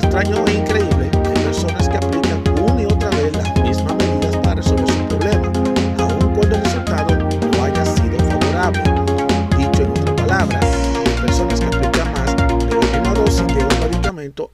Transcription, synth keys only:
\new Staff \with { instrumentName = "Synth keys" } { \time 4/4 \key bes \dorian \tempo 4 = 136 << { r1 | r1 | r1 | r2 r8 aes''16 g''16 f''8 ees''8 |
r1 | r1 | r1 | r1 | } \\ { <bes ees' g'>8 r16 <bes ees' g'>4~ <bes ees' g'>16 r8 <bes ees' g'>4 r8 | <des' f' aes'>16 r16 <des' f' aes'>8. r16 <des' f' aes'>4. r4 | <c' ees' aes'>8 r16 <c' ees' aes'>4~ <c' ees' aes'>16 r8 <c' ees' aes'>4 r8 | <c' f' aes'>16 r16 <c' f' aes'>8. r16 <c' f' aes'>4. r4 |
<bes ees' g'>8 r16 <bes ees' g'>4~ <bes ees' g'>16 r8 <bes ees' g'>4 r8 | <des' f' aes'>16 r16 <des' f' aes'>8. r16 <des' f' aes'>4. r4 | <des' f' bes'>4 r8 <des' f' bes'>4. r8. <des' f' bes'>16 | <des' f' bes'>8 r16 <des' f' bes'>8. r16 <des' f' bes'>4. r8. | } >> }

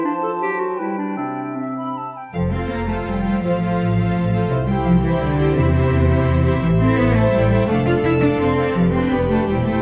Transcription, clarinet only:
\new Staff \with { instrumentName = "Clarinet" } { \time 3/4 \key c \major \tempo 4 = 167 d'8 a'8 g'8 fis'8 e'8 d'8 | d'4 c'4 r4 | \key f \major r2. | r2. |
r2. | r2. | \key g \mixolydian r2. | r2. |
r2. | }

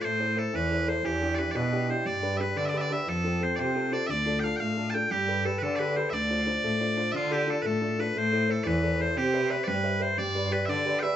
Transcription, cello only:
\new Staff \with { instrumentName = "Cello" } { \clef bass \time 6/8 \key d \dorian \tempo 4. = 118 a,4. e,4. | e,4. b,4. | g,4. d4. | f,4. c4. |
d,4. a,4. | g,4. d4. | d,4. a,4. | d4. a,4. |
a,4. e,4. | c4. g,4. | g,4. d4. | }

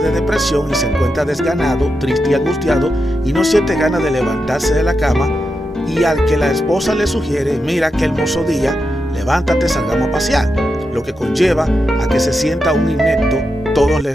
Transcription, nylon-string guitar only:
\new Staff \with { instrumentName = "Nylon-string guitar" } { \time 4/4 \key d \minor \tempo 4 = 137 << { <g cis' e'>4. <g cis' e'>2 <g c' f'>8~ | <g c' f'>4 <g c' f'>4 <g c' f'>4. r8 | <g c' ees'>4 r8 <a c' ges'>2 <f bes d'>8~ | <f bes d'>4 <f bes d'>4. <f bes d'>4 <bes des' ges'>8~ |
<bes des' ges'>4 <bes des' ges'>8 r8 <ges c' ees'>8 <ges c' ees'>4 <f c' ees'>8~ | <f c' ees'>4 r8 <f c' ees'>4 <f c' ees'>4. | <a des' g'>4 r8 <a des' g'>4 <a des' g'>4 <a c' f'>8~ | <a c' f'>4 <a c' f'>4 <a c' f'>4. r8 | } \\ { a,2 e2 | d2 a,2 | a,2 d2 | g,2 d2 |
ees2 aes,2 | des2 aes,2 | ees2 bes,2 | d2 a,2 | } >> }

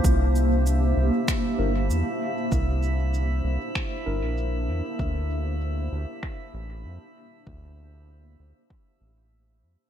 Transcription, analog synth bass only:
\new Staff \with { instrumentName = "Analog synth bass" } { \clef bass \time 4/4 \key c \mixolydian \tempo 4 = 97 c,4. c,16 r8. g,,8 e,16 r8. | c,4. c,16 r8. g,,16 bes,,8. e,16 r16 | d,4. d,16 r8. a,,8 f,16 r8. | d,4. d,16 r8. a,,4 f,16 r16 | }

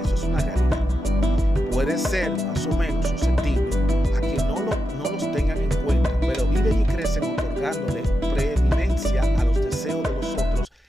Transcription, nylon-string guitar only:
\new Staff \with { instrumentName = "Nylon-string guitar" } { \time 4/4 \key e \minor \tempo 4 = 90 b'16 e'16 e''16 fis'16 e'16 e'16 d''16 e'16 e'16 g'16 b'16 e'16 b'16 e'16 e''16 fis'16 | e'16 e'16 d''16 e'16 e'16 g'16 b'16 e'16 b'16 e'16 e''16 fis'16 e'16 e'16 d''16 e'16 | e'16 g'16 b'16 e'16 b'16 e'16 e''16 fis'16 e'16 e'16 d''16 e'16 e'16 g'16 b'16 e'16 | b'16 e'16 e''16 fis'16 e'16 e'16 d''16 e'16 e'16 g'16 b'16 e'16 b'16 e'16 e''16 fis'16 | }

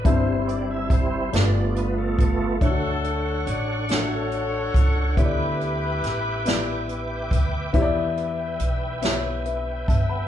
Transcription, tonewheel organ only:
\new Staff \with { instrumentName = "Tonewheel organ" } { \time 6/8 \key g \mixolydian \tempo 4. = 47 << { c''8 d''16 e''16 c''8 d''8 b'16 a'8. | \key d \major <fis'' cis'''>2. | <g'' d'''>2. | g''2. | } \\ { <g c' e'>4. <a b f'>4. | <d' a'>2. | <b' e''>2.~ | <b' e''>2. | } >> }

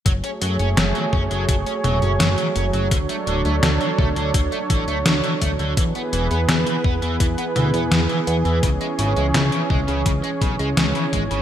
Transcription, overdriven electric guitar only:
\new Staff \with { instrumentName = "Overdriven electric guitar" } { \clef bass \time 4/4 \key fis \minor \tempo 4 = 84 fis16 cis'16 fis16 cis'16 fis16 fis16 cis'16 fis16 fis16 cis'16 fis16 cis'16 fis16 fis16 cis'16 fis16 | d16 a16 d16 a16 d16 d16 a16 d16 d16 a16 d16 a16 d16 d16 a16 d16 | e16 b16 e16 b16 e16 e16 b16 e16 e16 b16 e16 b16 e16 e16 b16 e16 | cis16 gis16 cis16 gis16 cis16 cis16 gis16 cis16 cis16 gis16 cis16 gis16 cis16 cis16 gis16 cis16 | }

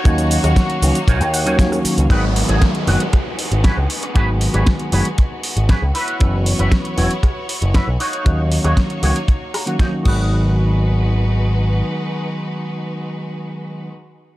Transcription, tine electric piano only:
\new Staff \with { instrumentName = "Tine electric piano" } { \time 4/4 \key gis \minor \tempo 4 = 117 <dis fis ais cis' fis'>4. <dis fis ais cis' fis'>16 r4 <dis fis ais cis' fis'>16 <dis fis ais cis' fis'>4 | <dis fis gis b fis'>4. <dis fis gis b fis'>16 r2 r16 | <dis fis gis b fis'>4. <dis fis gis b fis'>16 r2 r16 | <e fis b cis' fis'>4. <e fis b cis' fis'>16 r2 r16 |
<dis fis ais cis' fis'>4. <dis fis ais cis' fis'>16 r4 <dis fis ais cis' fis'>16 <dis fis ais cis' fis'>8 <dis fis gis b fis'>8~ | <dis fis gis b fis'>1~ | <dis fis gis b fis'>1 | }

